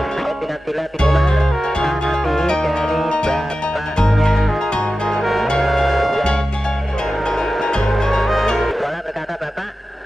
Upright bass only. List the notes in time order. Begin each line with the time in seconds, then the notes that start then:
0.99 C#2
1.76 C#2
2.49 D#2
3.23 D#2
3.98 G#1
4.73 G#1
5.47 C#2
6.24 C#2
6.99 G#1
7.75 G#1
8.48 A#1